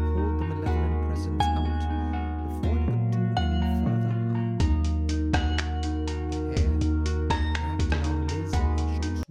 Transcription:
0.00 0.43 D#2 loud
0.00 0.62 D#3 medium
0.00 0.16 D#4 medium
0.00 0.62 D#4 medium
0.00 0.67 F#4 medium
0.00 2.59 F#4 medium
0.00 0.62 A#4 medium
0.00 0.40 A#5 loud
0.00 0.63 A#5 medium
0.00 downlifter medium
0.17 0.67 D#4 medium
0.41 0.65 F#2 medium
0.41 0.66 A#5 medium
0.66 1.17 D#2 loud
0.66 2.68 G#3 medium
0.66 2.61 G#3 medium
0.66 2.61 B3 medium
0.66 2.61 F#4 medium
0.66 2.61 B4 medium
0.66 1.39 F#5 medium
1.15 1.29 F2 medium
1.15 1.88 D#4 medium
1.28 1.40 D#2 loud
1.40 2.59 D#2 loud
1.40 2.12 F#5 loud
1.40 2.59 G#5 medium
1.65 2.63 F#4 medium
1.90 2.63 D#4 medium
2.13 2.63 F#5 loud
2.63 2.87 D#2 loud
2.63 4.65 F#3 medium
2.63 4.58 F#3 medium
2.63 4.58 A#3 medium
2.63 4.58 F4 medium
2.63 8.49 A#4 medium
2.63 4.58 F5 medium
2.88 3.35 A#2 loud
3.13 3.85 F#4 medium
3.37 3.84 D#2 loud
3.37 4.09 F4 medium
3.37 3.60 F#5 medium
3.62 4.34 A#5 loud
3.86 4.57 A#2 loud
3.86 4.60 F#4 medium
4.11 4.60 F4 medium
4.35 4.59 A#5 medium
4.60 5.31 D#2 loud
4.60 8.50 D#3 medium
4.60 8.49 D#4 medium
4.60 8.50 D#4 medium
4.60 8.49 F#4 medium
4.60 8.50 A#4 medium
4.60 5.33 A#5 loud
4.60 kick loud
4.60 closed hi-hat medium
4.85 closed hi-hat medium
5.09 5.82 D#4 medium
5.09 closed hi-hat medium
5.33 6.53 D#2 loud
5.33 6.53 F#5 medium
5.33 6.06 A#5 medium
5.33 kick medium
5.33 cross-stick medium
5.33 closed hi-hat medium
5.58 7.04 F#4 medium
5.58 finger snap loud
5.58 closed hi-hat medium
5.83 7.29 D#4 medium
5.83 closed hi-hat medium
6.07 7.53 A#5 medium
6.07 closed hi-hat medium
6.32 closed hi-hat medium
6.57 6.80 D#2 loud
6.57 kick loud
6.57 closed hi-hat medium
6.81 7.28 D#2 loud
6.81 closed hi-hat medium
7.06 7.79 F#4 medium
7.06 closed hi-hat medium
7.30 7.69 D#2 loud
7.30 8.03 D#4 medium
7.30 8.49 A#5 medium
7.30 kick loud
7.30 cross-stick medium
7.30 closed hi-hat medium
7.55 8.27 A#5 loud
7.55 finger snap loud
7.55 closed hi-hat medium
7.67 7.79 F2 loud
7.79 8.30 D#2 loud
7.79 8.53 F#4 medium
7.79 kick loud
7.79 closed hi-hat medium
7.92 cross-stick medium
8.04 8.53 D#4 medium
8.04 closed hi-hat medium
8.28 8.52 F#2 loud
8.28 8.53 A#5 medium
8.28 closed hi-hat medium
8.53 9.04 D#2 loud
8.53 9.23 G#3 medium
8.53 9.23 B3 medium
8.53 9.23 F#4 medium
8.53 9.23 B4 medium
8.53 9.23 F#5 medium
8.53 kick loud
8.53 closed hi-hat medium
8.78 closed hi-hat medium
9.02 9.16 F2 medium
9.02 9.23 D#4 medium
9.02 closed hi-hat medium
9.15 9.23 D#2 loud

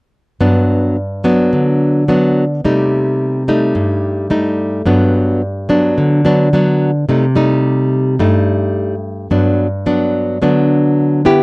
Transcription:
0.40 1.49 G2 medium
0.40 0.96 F#3 soft
0.40 0.96 B3 soft
0.40 0.96 D4 soft
1.24 2.03 F#3 medium
1.24 2.03 B3 medium
1.24 2.03 D4 medium
1.53 2.61 D3 medium
2.08 2.44 F#3 medium
2.08 2.44 B3 soft
2.08 2.44 D4 medium
2.65 3.72 C3 medium
2.65 3.43 G3 soft
2.65 3.43 A3 soft
2.65 3.43 D#4 medium
3.48 4.26 G3 medium
3.48 4.26 A3 medium
3.48 4.27 D#4 medium
3.75 4.83 G2 medium
4.30 4.81 G3 soft
4.30 4.81 A3 medium
4.30 4.81 D#4 medium
4.86 5.94 G2 medium
4.86 5.41 F#3 soft
4.86 5.41 B3 soft
4.86 5.41 D4 medium
5.69 6.20 F#3 medium
5.69 6.20 B3 medium
5.69 6.20 D4 medium
5.98 7.06 D3 medium
6.25 6.48 F#3 medium
6.25 6.48 B3 medium
6.25 6.48 D4 medium
6.53 6.90 F#3 medium
6.53 6.90 B3 medium
6.53 6.91 D4 medium
7.09 8.17 C3 medium
7.09 7.25 G3 soft
7.09 7.25 A3 soft
7.09 7.25 D#4 soft
7.36 8.15 G3 medium
7.36 8.15 A3 medium
7.36 8.15 D#4 medium
8.19 9.28 G2 medium
8.19 8.94 G3 soft
8.19 8.94 A3 medium
8.19 8.94 D#4 soft
9.31 10.39 G2 medium
9.31 9.66 F#3 soft
9.31 9.67 B3 medium
9.31 9.67 D4 medium
9.86 10.37 F#3 medium
9.86 10.37 B3 medium
9.86 10.38 D4 medium
10.42 11.43 D3 medium
10.42 11.21 F#3 medium
10.42 11.21 B3 medium
10.42 11.21 D4 medium
11.25 11.43 B3 medium
11.25 11.43 E4 medium
11.25 11.43 G4 medium

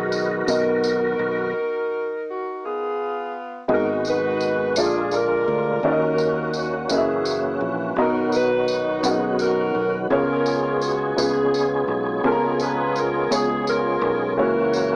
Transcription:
0.00 0.44 B1 medium
0.00 0.44 B2 medium
0.00 1.53 D#3 medium
0.00 0.48 B3 medium
0.00 1.53 B3 medium
0.00 0.49 D#4 medium
0.00 0.45 F#4 medium
0.00 0.48 F#4 medium
0.00 1.51 F#4 medium
0.00 0.49 G#4 loud
0.00 0.48 A#4 medium
0.00 1.51 A#4 medium
0.00 0.11 D#5 medium
0.12 tambourine medium
0.47 1.15 B1 medium
0.47 1.15 B3 medium
0.47 2.95 D#4 medium
0.47 1.15 F#4 medium
0.47 2.12 F#4 medium
0.47 1.15 A#4 medium
0.47 2.99 A#4 loud
0.47 1.16 D#5 medium
0.47 tambourine loud
0.84 tambourine medium
1.19 1.52 B1 medium
2.29 2.61 F#4 medium
2.65 3.67 B3 medium
2.65 3.67 F4 medium
2.65 3.35 G#4 loud
3.68 4.76 G#1 medium
3.68 4.72 G#2 medium
3.68 4.75 D#3 medium
3.68 5.82 G#3 medium
3.68 4.36 B3 medium
3.68 4.75 B3 medium
3.68 4.36 D#4 medium
3.68 4.36 F#4 medium
3.68 4.75 F#4 medium
3.68 4.37 G#4 medium
3.68 4.37 D#5 medium
3.73 4.07 D#4 medium
3.73 4.08 F#4 medium
3.73 3.88 A#4 medium
4.05 4.74 D#4 medium
4.05 4.74 B4 loud
4.05 tambourine medium
4.09 4.74 F#4 medium
4.41 tambourine medium
4.76 5.43 A#1 medium
4.76 5.80 A#2 medium
4.76 5.82 D3 medium
4.76 7.94 A#3 medium
4.76 5.44 A#3 medium
4.76 5.44 D4 medium
4.76 5.83 F4 medium
4.76 5.44 F4 medium
4.76 5.44 G#4 medium
4.76 5.14 G#4 medium
4.76 5.44 D5 medium
4.76 tambourine loud
4.81 5.14 D4 medium
4.81 5.14 F4 medium
5.11 5.81 F4 medium
5.11 5.85 A#4 loud
5.11 tambourine medium
5.15 5.81 D4 medium
5.48 5.80 D2 medium
5.83 6.86 D#2 medium
5.83 6.89 D#3 medium
5.83 6.87 D#3 medium
5.83 7.95 C#4 medium
5.83 6.51 C#4 medium
5.83 6.88 C#4 medium
5.83 6.51 D#4 medium
5.83 10.08 F#4 medium
5.83 6.51 F#4 medium
5.83 6.57 F#4 medium
5.83 6.51 A#4 medium
5.83 6.52 A#4 medium
5.83 5.91 D5 medium
5.92 6.55 D#5 medium
6.18 tambourine medium
6.54 tambourine medium
6.58 6.90 F#4 medium
6.89 7.58 F#1 medium
6.89 7.96 E3 medium
6.89 7.57 C#4 medium
6.89 7.95 C#4 medium
6.89 7.57 E4 medium
6.89 7.57 F#4 medium
6.89 7.58 A#4 medium
6.89 6.97 D#5 medium
6.89 tambourine loud
6.94 7.95 E4 medium
6.94 7.63 G#4 medium
6.94 7.61 E5 medium
7.25 tambourine medium
7.61 7.94 A#1 medium
7.96 9.00 B1 medium
7.96 9.00 B2 medium
7.96 10.09 D#3 medium
7.96 10.09 F#3 medium
7.96 14.34 B3 medium
7.96 8.65 B3 medium
7.96 8.65 D#4 medium
7.96 8.34 D#4 medium
7.96 8.65 F#4 medium
7.96 8.34 F#4 medium
7.96 8.65 D#5 medium
7.96 8.65 A#5 medium
8.00 8.32 A#4 medium
8.32 9.37 D#4 medium
8.32 9.37 F#4 medium
8.32 9.01 B4 loud
8.32 tambourine medium
8.68 tambourine medium
9.03 9.71 B1 medium
9.03 9.71 B3 medium
9.03 9.11 C#4 soft
9.03 9.71 F#4 medium
9.03 9.41 G#4 medium
9.03 9.72 A#4 medium
9.03 9.72 F#5 medium
9.03 tambourine loud
9.11 9.75 D#4 medium
9.39 9.96 D#4 medium
9.39 9.96 F#4 medium
9.39 9.96 A#4 loud
9.39 tambourine medium
9.75 10.08 B1 medium
10.10 11.13 C#2 medium
10.10 11.14 C#3 medium
10.10 14.33 G#3 medium
10.10 10.78 B3 medium
10.10 14.95 C#4 medium
10.10 10.78 C#4 medium
10.10 10.78 F4 medium
10.10 11.15 F4 medium
10.10 14.33 G#4 medium
10.10 10.78 G#4 medium
10.10 10.79 A#4 medium
10.10 10.79 C#5 medium
10.46 tambourine medium
10.82 11.19 F#4 medium
10.82 tambourine medium
11.16 11.85 C#2 medium
11.16 11.84 B3 medium
11.16 11.84 C#4 medium
11.16 11.85 F4 medium
11.16 11.85 G#4 medium
11.16 11.85 B4 medium
11.16 tambourine loud
11.20 12.22 B3 medium
11.20 12.22 F4 medium
11.20 11.86 G#4 medium
11.54 tambourine medium
11.88 12.21 B1 medium
12.24 13.27 C#2 medium
12.24 13.27 C#3 medium
12.24 12.91 B3 medium
12.24 12.91 C#4 medium
12.24 12.92 F4 medium
12.24 13.28 F4 medium
12.24 12.92 G#4 medium
12.24 12.31 A4 medium
12.24 12.59 A#4 medium
12.32 12.95 A#5 medium
12.60 12.97 B4 loud
12.60 tambourine medium
12.96 13.32 A#4 loud
12.96 tambourine medium
13.30 13.98 C#2 medium
13.30 13.98 B3 medium
13.30 13.98 C#4 medium
13.30 13.98 F4 medium
13.30 13.99 G#4 medium
13.30 13.66 G#4 medium
13.30 13.99 C#5 medium
13.30 tambourine loud
13.67 14.35 F4 medium
13.67 14.35 A#4 loud
13.67 tambourine medium
14.02 14.37 B1 medium
14.37 14.95 C#2 medium
14.37 14.95 C#3 medium
14.37 14.95 E3 medium
14.37 14.95 A#3 medium
14.37 14.95 C#4 medium
14.37 14.95 E4 medium
14.37 14.95 F#4 medium
14.37 14.95 A#4 loud
14.37 14.95 C#5 medium
14.73 tambourine medium

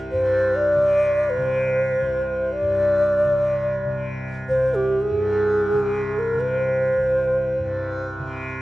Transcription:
0.00 2.01 C2 soft
0.00 0.13 G2 soft
0.00 0.76 C3 soft
0.11 2.61 G2 soft
0.11 0.57 C5 medium
0.56 1.31 D5 medium
0.76 1.37 C3 soft
1.30 2.54 C5 medium
1.37 3.24 C3 soft
2.01 4.48 C2 soft
2.52 4.02 D5 medium
2.62 5.11 G2 soft
3.24 3.85 C3 soft
3.85 5.72 C3 soft
4.48 6.96 C2 soft
4.48 4.76 C5 medium
4.75 5.03 G4 medium
5.01 6.20 G#4 medium
5.11 7.58 G2 soft
5.72 6.34 C3 soft
6.19 6.42 A#4 medium
6.34 8.19 C3 soft
6.41 8.08 C5 medium
6.97 8.61 C2 soft
7.59 8.61 G2 soft
8.19 8.61 C3 soft

